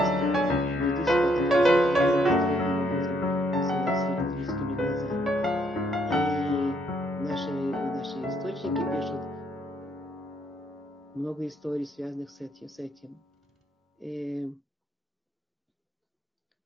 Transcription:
Already playing: D2 D3 F#3 F#4 G#4 D5 E5 A5
0.21 D3
0.34 C#5 G#5
0.50 C#2
0.81 C#3
1.07 F3 F4 B4
1.38 C#3
1.51 F4 C#5
1.65 F3 F4 B4
1.95 C#3 C#5
2.00 F4
2.25 F#2 F#4
2.31 A3
2.60 F#3
2.91 C#3
3.22 F#3
3.53 C#3 A5
3.69 F#5
3.87 F#3 E5
4.18 C#2
4.48 G#2
4.78 C#3 B4
5.10 G#3
5.26 C#5
5.43 F3 F5
5.76 G#2
5.93 F5
6.10 F#2 A4 F#5
6.48 C#3
6.88 F#3
7.30 C#4 A5
7.73 A3 F#5
8.23 C#3 E5
8.64 F#2
8.69 C#3
8.75 A3 A5
8.81 F#4
8.87 C#5
8.92 F#5

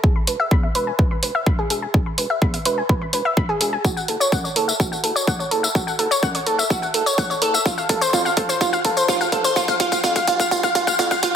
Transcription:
0.04 E1 G#4, kick
0.16 B5
0.27 E1 B4, open hi-hat
0.40 E5
0.51 E2 B5, kick
0.63 E5
0.75 E1 B4, open hi-hat
0.87 G#5
0.99 E1 B4, kick
1.11 B5
1.23 E1 B4, open hi-hat
1.35 E5
1.46 E1 B5, kick
1.59 G#4
1.70 E1 G#4, open hi-hat
1.82 G#5
1.94 E1 G#4, kick
2.06 B5
2.18 E1 B4, open hi-hat
2.30 E5
2.42 E2 B5, kick
2.54 E5, open hi-hat
2.65 E1 B4, open hi-hat
2.78 G#5
2.89 E1 B4, kick
3.02 B5
3.13 E1 B4, open hi-hat
3.25 E5
3.37 E1 B5, kick
3.49 G#4
3.61 E1 G#4, open hi-hat
3.73 G#5
3.85 F#1 F#4, kick, tambourine
3.97 F#5, tambourine
4.08 F#1 A4, open hi-hat
4.20 C#5, tambourine
4.32 F#2 F#5, kick, tambourine
4.44 C#5, tambourine
4.56 F#1 A4, open hi-hat
4.68 E5, tambourine
4.80 F#1 F#4, kick, tambourine
4.92 F#5, tambourine
5.04 F#1 A4, open hi-hat
5.16 C#5, tambourine
5.27 F#1 F#5, kick, tambourine
5.39 C#5, tambourine
5.51 F#1 A4, open hi-hat
5.63 E5, tambourine
5.75 F#1 F#4, kick, tambourine
5.87 F#5, tambourine
5.99 F#1 A4, open hi-hat
6.11 C#5, tambourine
6.23 F#2 F#5, kick, tambourine
6.35 C#5, open hi-hat, tambourine
6.46 F#1 A4, open hi-hat
6.59 E5, tambourine
6.70 F#1 F#4, kick, tambourine
6.82 F#5, tambourine
6.94 F#1 A4, open hi-hat
7.06 C#5, tambourine
7.18 F#1 F#5, kick, tambourine
7.30 C#5, tambourine
7.42 F#1 A4, open hi-hat
7.54 E5, tambourine
7.66 F1 F4, kick, tambourine
7.78 F5, tambourine
7.89 F1 A4, kick, open hi-hat
8.01 C5, tambourine
8.13 F2 F4, kick, tambourine
8.25 F5, tambourine
8.37 F1 A4, kick, open hi-hat
8.49 C5, tambourine
8.61 F1 F4, kick, tambourine
8.73 F5, tambourine
8.85 F1 A4, kick, open hi-hat
8.97 C5, tambourine
9.08 F1 F4, kick, tambourine
9.21 F5, tambourine
9.32 F1 A4, kick, open hi-hat
9.44 C5, tambourine
9.56 F1 F4, kick, tambourine
9.68 F5, kick, tambourine
9.80 F1 F4, kick, open hi-hat
9.92 F5, kick, tambourine
10.04 F2 F4, kick, tambourine
10.16 F5, kick, open hi-hat, tambourine
10.27 F1 F4, kick, open hi-hat
10.40 F5, kick, tambourine
10.51 F1 F4, kick, tambourine
10.63 F5, kick, tambourine
10.75 F1 F4, kick, open hi-hat
10.87 F5, kick, tambourine
10.99 F2 F4, kick, tambourine
11.11 F5, kick, tambourine
11.23 F1 F4, kick, open hi-hat

